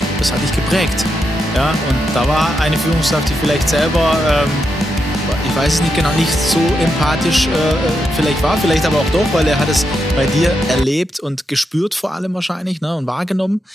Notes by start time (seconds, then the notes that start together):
Already playing: G2 D3 G3 B3 D4
0.02 G1, snare
0.19 F2 G2 D3 G3 B3 D4, kick, open hi-hat
0.36 G1 G2 D3 G3 B3 D4, snare
0.52 A1 A2 E3 A3 C4 E4, kick, open hi-hat
0.70 A1, snare
0.87 G2 A2 E3 A3 C4 E4, kick, open hi-hat
1.03 A1 A2 E3 A3 C4 E4, snare
1.20 A1 A2 E3 A3 C4 E4, kick, open hi-hat
1.39 A1, snare
1.55 E2 A2 E3 A3 C4 E4, kick, open hi-hat
1.72 D2 D3 A3 D4 F4, snare
1.88 D2 D3 A3 D4 F4, kick, open hi-hat
2.08 D2, snare
2.23 D2 D3 A3 D4 F4, kick, open hi-hat
2.40 D2 D3 A3 D4 F4, snare
2.58 D2 D3 A3 D4 F4, kick, open hi-hat
2.75 D2, snare
2.91 C3 D3 A3 D4 F4, kick, open hi-hat
3.09 D2 D3 A3 D4 F4, snare
3.26 E1 E2 B2 E3 G3 B3 E4, kick, open hi-hat
3.44 E1, snare
3.60 D2 E2 B2 E3 G3 B3 E4, kick, open hi-hat
3.77 E1 E2 B2 E3 G3 B3 E4, snare
3.95 E1 E2 B2 E3 G3 B3 E4, kick, open hi-hat
4.13 E1, snare
4.29 E1 E2 B2 E3 G3 B3 E4, kick, open hi-hat
4.46 E1 E2 B2 E3 G3 B3 E4, snare
4.63 G1 G2 D3 G3 B3 D4, kick, open hi-hat
4.81 G1, snare
4.97 G1 G2 D3 G3 B3 D4, kick, open hi-hat
5.14 G1 G2 D3 G3 B3 D4, snare
5.31 G1 G2 D3 G3 B3 D4, kick, open hi-hat
5.49 G1 A4 A5, snare
5.66 F2 G2 D3 G3 B3 D4, kick, open hi-hat
5.82 B1 G2 D3 G3 B3 D4 G4 G5, snare
6.00 C2 C3 G3 C4 E4, kick, crash
6.16 C2 C3 G3 C4 E4 A4 A5, snare
6.33 C2 C3 G3 C4 E4, kick, ride
6.50 G2 C3 G3 C4 E4 G4 G5, snare
6.67 A1 C3 G3 C4 E4, kick, ride
6.84 C2 C3 G3 C4 E4 E5, snare
7.02 C2 C3 G3 C4 E4, kick, ride
7.18 C2 C3 G3 C4 E4 C5, snare
7.36 F1 F2 C3 F3 A3 C4, kick, ride
7.52 F1 F2 C3 F3 A3 C4 D4 D5, snare
7.69 F1 F2 C3 F3 A3 C4 E4 E5, kick, ride
7.86 C2 F2 C3 F3 A3 C4 F4 F5, snare
8.04 D2 F2 C3 F3 A3 C4, kick, ride
8.20 F1 F2 C3 F3 A3 C4 A4 A5, snare
8.38 F1 F2 C3 F3 A3 C4, kick, ride
8.53 F#1 F2 C3 F3 A3 C4 G4 G5, snare
8.72 G1 G2 D3 G3 B3 D4, kick, ride
8.89 G1 G2 D3 G3 B3 D4 A4 A5, snare
9.06 G1 G2 D3 G3 B3 D4, kick, ride
9.24 D2 G2 D3 G3 B3 D4 G4 G5, snare
9.32 F4 F5
9.41 F1 G2 D3 G3 B3 D4, kick, ride
9.59 G1 G2 D3 G3 B3 D4, snare
9.66 G4 G5
9.76 G1 G2 D3 G3 B3 D4 A4 A5, kick, ride
9.91 G1 G2 D3 G3 B3 D4 B4 B5, snare
10.09 G1 G2 D3 G3 B3 D4, kick, ride
10.27 G1 G2 D3 G3 B3 D4, snare
10.44 G1 G2 D3 G3 B3 D4, kick, ride
10.61 D2 G2 D3 G3 B3 D4, snare
10.79 F1 G2 D3 G3 B3 D4, kick, ride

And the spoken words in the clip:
Das hat dich geprägt. Ja, und da war eine Führungskraft, die vielleicht selber, ähm, ich weiß es nicht genau, nicht so empathisch äh, vielleicht war, vielleicht aber auch doch, weil er hat es bei dir erlebt und gespürt vor allem wahrscheinlich ne, und wahrgenommen.